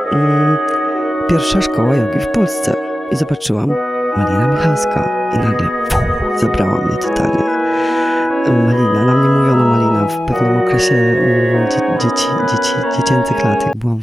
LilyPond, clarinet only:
\new Staff \with { instrumentName = "Clarinet" } { \time 4/4 \key b \major \tempo 4 = 71 gis'4 fis'2 r4 | b'2 gis'4 fis'4 | e'2 gis'4. r8 | fis'4. dis'8 cis'2 | }